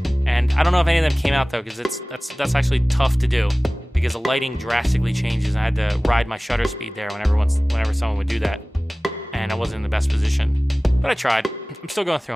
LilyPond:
<<
  \new Staff \with { instrumentName = "Upright bass" } { \clef bass \time 4/4 \key b \mixolydian \tempo 4 = 100 cis,2 b,,16 r4. r16 | b,,2 r8 dis,16 r8. dis,8 | b,,2 a,,16 r8 fis,,16 r4 | cis,2 r8 e,16 r8. fis,8 |
cis,2 b,,16 r4. r16 | }
  \new DrumStaff \with { instrumentName = "Drums" } \drummode { \time 4/4 hh8. hh16 hh8. hh16 <hh bd>8. hh16 <hh ss>8. hh16 | hh8. hh16 hh8. hh16 <hh bd>8. hh16 <hh ss>8. hh16 | hh8. hh16 hh8. hh16 <hh bd>8. hh16 <hh ss>8. hh16 | hh8. hh16 hh8. hh16 <hh bd>8. hh16 <hh ss>8. hh16 |
hh8. hh16 hh8. hh16 <hh bd>8. hh16 <hh ss>8. hh16 | }
>>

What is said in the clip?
and I don't know if any of them came out though, because it's that's that's actually tough to do because the lighting drastically changes. I had to ride my shutter speed there whenever once whenever someone would do that, and I wasn't in the best position, but I tried. I'm still going through.